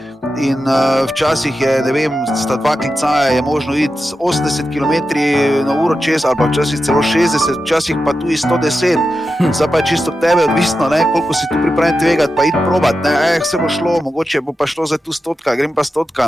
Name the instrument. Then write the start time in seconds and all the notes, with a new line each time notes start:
upright piano
0.22 B1 B2 D5
0.74 F#3 A3 D4 F#5
1.07 D5
1.27 A#1 A#2
1.61 E5
1.79 G#3 A#3 F4
2.11 F5
2.28 A1 A2 F#5
2.79 G3 B3 C#4 E5
3.11 E5
3.28 E1 E2 A5
3.81 G3 B3 C#4
4.31 D2 D3 F#5
4.83 F#3 A3 D4 A5
5.17 F#5
5.33 A1 A2
5.69 G5
5.87 E3 B3 C#4
6.22 A5
6.38 D2 D3 B5
6.88 A1 A2 A5
7.23 A5
7.35 C#6
7.40 F#3 A3 D4 D6
7.91 D2 D3
8.43 B1 B2 F#5
8.95 A3 B3 D#4 A5
9.27 F#5
9.44 E1 E2
9.78 G5
9.96 G3 B3 E4
10.30 A5
10.48 A1 A2 G5
10.99 A3 C#4 E4 A5
11.34 F#5
11.51 D2 D3
11.87 G5
12.05 A3 D4 F#4
12.37 A5
12.53 F#1 F#2 D5
13.06 A3 D4 F#4 F#5
13.40 D5
13.55 G1 G2 D#5
13.59 E5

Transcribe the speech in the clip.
In uh, včasih je, ne vem, sta dva klicaja, je možno iti z 80 km na uro čez, ali pa včasih celo 60, včasih pa tudi 110. Hm. Zdaj pa je čisto tebe odvisno, ne, koliko si tu pripravljen tvegati, pa iti probat. Ne, eh, se bo šlo, mogoče bo pa šlo za tu stotka, grem pa stotka.